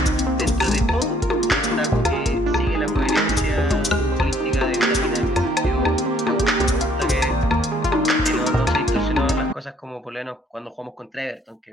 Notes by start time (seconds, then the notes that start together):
Already playing: D#3 A#3 C4 D#4 G4
0.00 C2
0.06 D#4, kick, cabasa
0.19 C4, closed hi-hat
0.27 C4
0.40 closed hi-hat, high tom
0.47 C2 A#3, kick, cabasa
0.60 G4, closed hi-hat, high woodblock
0.62 closed hi-hat
0.64 closed hi-hat
0.66 G#3 F4, closed hi-hat
0.68 A#1 G#3, closed hi-hat
0.71 closed hi-hat
0.74 closed hi-hat
0.78 A#3, kick, closed hi-hat
0.89 D#2, high woodblock
1.02 D#4, closed hi-hat
1.10 F4
1.22 A#4, kick, closed hi-hat
1.30 A#4, high tom, high woodblock
1.43 A#3, closed hi-hat
1.51 D4 G4, kick, clap
1.64 A#3, closed hi-hat, cabasa
1.72 A#3, high tom
1.84 closed hi-hat
1.92 A#2 G#3, kick
2.05 D#2 F4, closed hi-hat, high woodblock
2.13 G#3 F4
2.26 A#3, kick, closed hi-hat
2.34 G#1 C4 F4 G4
2.46 D4
2.54 C2, high woodblock
2.67 G#4, kick
2.75 D#4 G#4
2.88 G#3, closed hi-hat
2.96 C4, kick, high tom, high woodblock
2.99 high woodblock
3.02 high tom, high woodblock
3.05 G#3, closed hi-hat, high woodblock
3.09 high tom, high woodblock
3.10 high woodblock
3.12 high woodblock
3.14 G#3, clap, high woodblock
3.29 G#1, closed hi-hat
3.37 G#4, kick, cabasa
3.41 kick
3.44 kick
3.50 kick
3.55 D#2 G#4, kick
3.71 G#3, kick, closed hi-hat, high tom
3.78 G#2
3.85 closed hi-hat, cabasa
3.91 D#2 G#3, high woodblock
3.99 C2 D#3 A#3
4.12 C5
4.20 D#2 C5, kick, high woodblock
4.33 C4, closed hi-hat
4.40 D#4
4.53 C4, kick, closed hi-hat
4.61 C4 F4, high tom, high woodblock
4.74 closed hi-hat
4.82 A#3 G4, clap
4.95 G4, kick, closed hi-hat, cabasa
5.03 D#4 F4, high tom
5.15 C4, closed hi-hat
5.23 G1, kick
5.36 F2 F4, closed hi-hat, high woodblock
5.44 D#4
5.57 C5, closed hi-hat, high woodblock
5.64 C2 G4 C5, kick
5.77 C4
5.85 D#2 D#4, high woodblock
5.98 C4, closed hi-hat
6.06 C4
6.19 closed hi-hat
6.27 A#3, high tom, high woodblock
6.40 G4 G#4, kick, closed hi-hat
6.47 D#4 G4, clap
6.60 C2 C4, closed hi-hat
6.68 kick, cabasa
6.81 F4, closed hi-hat
7.02 C5, closed hi-hat, high tom
7.09 C2 C5, kick, cabasa
7.22 C4, closed hi-hat, high woodblock
7.30 A#1 G#3 D4 F4
7.43 A#3, kick
7.51 D#2 A#3, high woodblock
7.64 closed hi-hat
7.72 G#3
7.84 F4, kick, closed hi-hat
7.92 D4 D#4, high tom, high woodblock
8.05 A#3, clap, closed hi-hat
8.19 kick
8.26 D#4, closed hi-hat, cabasa
8.34 high tom
8.46 A#4, closed hi-hat
8.54 A#2 F4 A#4, kick
8.67 D#2 A#3, closed hi-hat, high woodblock
8.75 D4, high woodblock
8.88 A#3, kick, closed hi-hat
8.96 G#1 G#3 C4 D#4 G4
9.16 C2 G3 C4, high woodblock
9.29 D#4, kick, closed hi-hat
9.37 C4
9.50 G#3